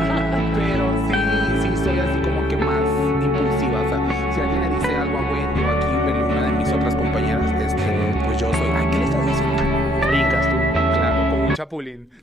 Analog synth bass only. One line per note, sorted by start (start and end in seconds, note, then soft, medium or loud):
0.00 0.70 A1 medium
0.74 1.44 A1 medium
1.48 1.83 A1 loud
1.85 2.21 C#2 loud
2.23 2.58 C#2 medium
2.59 3.12 D2 medium
3.15 4.78 C#2 medium
4.81 5.17 D2 medium
5.19 5.54 C#2 medium
5.55 6.63 D2 medium
6.67 7.37 D2 medium
7.41 7.76 D2 medium
7.78 8.13 F#2 medium
8.15 8.50 C#2 medium
8.52 9.05 D2 medium
9.08 10.71 C#2 medium
10.75 11.10 E2 medium
11.11 11.47 C#2 medium
11.48 11.56 D2 medium